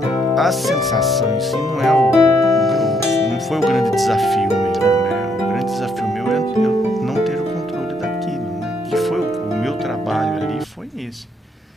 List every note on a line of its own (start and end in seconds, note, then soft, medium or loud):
0.02 0.90 C3 medium
0.02 2.41 G3 soft
0.02 2.12 E4 soft
0.02 1.21 A#4 soft
0.02 0.63 C5 soft
0.64 1.53 D5 loud
0.92 1.78 C3 medium
1.22 1.82 A#4 soft
1.53 2.42 C5 medium
1.79 3.55 C3 medium
1.79 2.12 G4 medium
2.13 3.02 E4 loud
2.42 3.61 G3 soft
2.71 3.00 D3 medium
3.00 3.30 E3 medium
3.00 3.61 G4 medium
3.30 3.60 F3 medium
3.62 4.50 G3 medium
3.62 3.90 A#4 medium
3.93 4.50 G4 medium
4.22 5.10 F4 soft
4.50 5.38 G3 medium
4.50 4.79 A#4 medium
4.81 5.98 B4 medium
5.11 5.39 F4 medium
5.39 6.83 G3 medium
5.39 7.12 F4 soft
5.98 7.12 G4 soft
6.26 6.55 B3 medium
6.55 6.84 A3 medium
6.84 7.15 G3 medium
7.15 8.02 F3 medium
7.15 8.91 A4 soft
7.46 9.21 D#4 soft
7.73 8.61 F4 soft
8.03 8.90 F3 medium
8.62 9.50 F4 medium
8.91 9.78 F3 medium
8.91 10.64 A4 soft
9.22 10.64 D#4 soft
9.51 10.11 F4 soft
9.79 10.10 F3 medium
10.10 10.40 D#3 medium
10.10 10.64 G4 medium
10.41 10.64 D3 medium